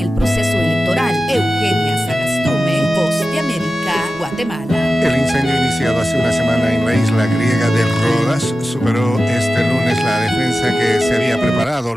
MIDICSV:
0, 0, Header, 1, 4, 480
1, 0, Start_track
1, 0, Key_signature, 4, "major"
1, 0, Tempo, 746269
1, 147, Time_signature, 6, 3, 24, 8
1, 7486, End_track
2, 0, Start_track
2, 0, Title_t, "Violin"
2, 0, Program_c, 0, 40
2, 146, Note_on_c, 0, 76, 83
2, 630, Note_on_c, 0, 80, 87
2, 640, Note_off_c, 0, 76, 0
2, 866, Note_off_c, 0, 80, 0
2, 870, Note_on_c, 0, 78, 83
2, 1322, Note_off_c, 0, 78, 0
2, 1352, Note_on_c, 0, 76, 78
2, 1592, Note_on_c, 0, 75, 82
2, 1602, Note_off_c, 0, 76, 0
2, 2075, Note_on_c, 0, 73, 81
2, 2084, Note_off_c, 0, 75, 0
2, 2307, Note_off_c, 0, 73, 0
2, 2311, Note_on_c, 0, 73, 76
2, 2823, Note_off_c, 0, 73, 0
2, 3033, Note_on_c, 0, 76, 84
2, 3403, Note_on_c, 0, 80, 80
2, 3413, Note_off_c, 0, 76, 0
2, 3506, Note_off_c, 0, 80, 0
2, 3510, Note_on_c, 0, 78, 87
2, 3732, Note_off_c, 0, 78, 0
2, 3760, Note_on_c, 0, 76, 75
2, 4478, Note_on_c, 0, 73, 73
2, 4487, Note_off_c, 0, 76, 0
2, 5672, Note_off_c, 0, 73, 0
2, 5905, Note_on_c, 0, 76, 82
2, 6371, Note_on_c, 0, 80, 98
2, 6380, Note_off_c, 0, 76, 0
2, 6610, Note_on_c, 0, 78, 82
2, 6620, Note_off_c, 0, 80, 0
2, 7083, Note_on_c, 0, 76, 77
2, 7093, Note_off_c, 0, 78, 0
2, 7323, Note_off_c, 0, 76, 0
2, 7327, Note_on_c, 0, 75, 84
2, 7486, Note_off_c, 0, 75, 0
2, 7486, End_track
3, 0, Start_track
3, 0, Title_t, "Felt piano"
3, 0, Program_c, 1, 0
3, 0, Note_on_c, 1, 61, 41
3, 0, Note_on_c, 1, 64, 46
3, 0, Note_on_c, 1, 69, 50
3, 139, Note_on_c, 1, 59, 68
3, 144, Note_off_c, 1, 61, 0
3, 193, Note_off_c, 1, 69, 0
3, 195, Note_off_c, 1, 64, 0
3, 377, Note_off_c, 1, 59, 0
3, 387, Note_on_c, 1, 59, 57
3, 619, Note_on_c, 1, 68, 51
3, 857, Note_on_c, 1, 64, 44
3, 1088, Note_off_c, 1, 68, 0
3, 1097, Note_on_c, 1, 68, 51
3, 1324, Note_off_c, 1, 59, 0
3, 1334, Note_on_c, 1, 59, 44
3, 1572, Note_on_c, 1, 52, 62
3, 1628, Note_off_c, 1, 59, 0
3, 1630, Note_off_c, 1, 64, 0
3, 1630, Note_off_c, 1, 68, 0
3, 1813, Note_on_c, 1, 56, 51
3, 2055, Note_on_c, 1, 68, 46
3, 2528, Note_off_c, 1, 68, 0
3, 2537, Note_on_c, 1, 68, 55
3, 2765, Note_off_c, 1, 56, 0
3, 2774, Note_on_c, 1, 56, 46
3, 3013, Note_on_c, 1, 59, 61
3, 3020, Note_off_c, 1, 52, 0
3, 3021, Note_off_c, 1, 56, 0
3, 3070, Note_off_c, 1, 68, 0
3, 3246, Note_off_c, 1, 59, 0
3, 3255, Note_on_c, 1, 59, 48
3, 3495, Note_on_c, 1, 68, 52
3, 3729, Note_on_c, 1, 64, 46
3, 3966, Note_off_c, 1, 68, 0
3, 3976, Note_on_c, 1, 68, 54
3, 4203, Note_off_c, 1, 59, 0
3, 4213, Note_on_c, 1, 59, 48
3, 4450, Note_on_c, 1, 61, 69
3, 4460, Note_off_c, 1, 59, 0
3, 4506, Note_off_c, 1, 64, 0
3, 4509, Note_off_c, 1, 68, 0
3, 4689, Note_off_c, 1, 61, 0
3, 4699, Note_on_c, 1, 61, 51
3, 4940, Note_on_c, 1, 69, 53
3, 5177, Note_on_c, 1, 64, 47
3, 5408, Note_off_c, 1, 69, 0
3, 5418, Note_on_c, 1, 69, 54
3, 5653, Note_off_c, 1, 61, 0
3, 5663, Note_on_c, 1, 61, 45
3, 5903, Note_on_c, 1, 59, 70
3, 5905, Note_off_c, 1, 61, 0
3, 5950, Note_off_c, 1, 64, 0
3, 5950, Note_off_c, 1, 69, 0
3, 6131, Note_off_c, 1, 59, 0
3, 6141, Note_on_c, 1, 59, 56
3, 6380, Note_on_c, 1, 68, 56
3, 6623, Note_on_c, 1, 64, 50
3, 6847, Note_off_c, 1, 68, 0
3, 6857, Note_on_c, 1, 68, 52
3, 7091, Note_off_c, 1, 59, 0
3, 7101, Note_on_c, 1, 59, 47
3, 7344, Note_on_c, 1, 54, 69
3, 7389, Note_off_c, 1, 68, 0
3, 7391, Note_off_c, 1, 59, 0
3, 7392, Note_off_c, 1, 64, 0
3, 7486, Note_off_c, 1, 54, 0
3, 7486, End_track
4, 0, Start_track
4, 0, Title_t, "Steel-string acoustic guitar"
4, 0, Program_c, 2, 25
4, 0, Note_on_c, 2, 45, 50
4, 0, Note_on_c, 2, 52, 51
4, 0, Note_on_c, 2, 64, 56
4, 139, Note_on_c, 2, 44, 65
4, 140, Note_off_c, 2, 64, 0
4, 143, Note_off_c, 2, 45, 0
4, 143, Note_on_c, 2, 68, 60
4, 379, Note_off_c, 2, 52, 0
4, 381, Note_on_c, 2, 52, 47
4, 851, Note_off_c, 2, 44, 0
4, 859, Note_on_c, 2, 44, 53
4, 1100, Note_on_c, 2, 45, 49
4, 1103, Note_off_c, 2, 44, 0
4, 1339, Note_off_c, 2, 45, 0
4, 1341, Note_on_c, 2, 47, 52
4, 1575, Note_off_c, 2, 47, 0
4, 1578, Note_on_c, 2, 49, 69
4, 1584, Note_off_c, 2, 68, 0
4, 1587, Note_on_c, 2, 64, 53
4, 1822, Note_off_c, 2, 49, 0
4, 1823, Note_off_c, 2, 52, 0
4, 1825, Note_on_c, 2, 52, 52
4, 2308, Note_on_c, 2, 56, 47
4, 2538, Note_off_c, 2, 56, 0
4, 2545, Note_on_c, 2, 56, 45
4, 2552, Note_off_c, 2, 64, 0
4, 2552, Note_on_c, 2, 63, 51
4, 2555, Note_on_c, 2, 64, 54
4, 2997, Note_off_c, 2, 56, 0
4, 3000, Note_off_c, 2, 63, 0
4, 3017, Note_on_c, 2, 40, 59
4, 3018, Note_off_c, 2, 52, 0
4, 3021, Note_on_c, 2, 52, 53
4, 3026, Note_on_c, 2, 56, 52
4, 3029, Note_on_c, 2, 59, 55
4, 3031, Note_off_c, 2, 64, 0
4, 3034, Note_on_c, 2, 68, 64
4, 3256, Note_off_c, 2, 52, 0
4, 3258, Note_on_c, 2, 52, 49
4, 3735, Note_off_c, 2, 56, 0
4, 3743, Note_on_c, 2, 56, 55
4, 3970, Note_off_c, 2, 56, 0
4, 3975, Note_off_c, 2, 59, 0
4, 3978, Note_on_c, 2, 56, 51
4, 3982, Note_off_c, 2, 68, 0
4, 3982, Note_on_c, 2, 59, 48
4, 3990, Note_on_c, 2, 68, 51
4, 4434, Note_off_c, 2, 56, 0
4, 4440, Note_off_c, 2, 68, 0
4, 4454, Note_on_c, 2, 45, 63
4, 4462, Note_off_c, 2, 40, 0
4, 4462, Note_on_c, 2, 64, 59
4, 4465, Note_off_c, 2, 59, 0
4, 4696, Note_off_c, 2, 52, 0
4, 4699, Note_on_c, 2, 52, 44
4, 5181, Note_off_c, 2, 45, 0
4, 5183, Note_on_c, 2, 49, 53
4, 5411, Note_off_c, 2, 49, 0
4, 5413, Note_on_c, 2, 47, 54
4, 5660, Note_off_c, 2, 47, 0
4, 5662, Note_on_c, 2, 45, 56
4, 5874, Note_off_c, 2, 52, 0
4, 5901, Note_on_c, 2, 44, 59
4, 5904, Note_off_c, 2, 64, 0
4, 5905, Note_off_c, 2, 45, 0
4, 5908, Note_on_c, 2, 68, 67
4, 6151, Note_on_c, 2, 52, 53
4, 6633, Note_on_c, 2, 56, 49
4, 6867, Note_off_c, 2, 56, 0
4, 6867, Note_off_c, 2, 68, 0
4, 6874, Note_on_c, 2, 56, 47
4, 6878, Note_on_c, 2, 59, 46
4, 6881, Note_on_c, 2, 68, 56
4, 7314, Note_off_c, 2, 44, 0
4, 7319, Note_off_c, 2, 52, 0
4, 7321, Note_off_c, 2, 56, 0
4, 7324, Note_off_c, 2, 68, 0
4, 7346, Note_off_c, 2, 59, 0
4, 7346, Note_on_c, 2, 47, 70
4, 7350, Note_on_c, 2, 51, 53
4, 7354, Note_on_c, 2, 59, 57
4, 7362, Note_on_c, 2, 66, 64
4, 7486, Note_off_c, 2, 47, 0
4, 7486, Note_off_c, 2, 51, 0
4, 7486, Note_off_c, 2, 59, 0
4, 7486, Note_off_c, 2, 66, 0
4, 7486, End_track
0, 0, End_of_file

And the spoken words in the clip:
el proceso electoral. Eugenia Sagastume, Voz de América, Guatemala. El incendio iniciado hace una semana en la isla griega de Rodas superó este lunes la defensa que se había preparado,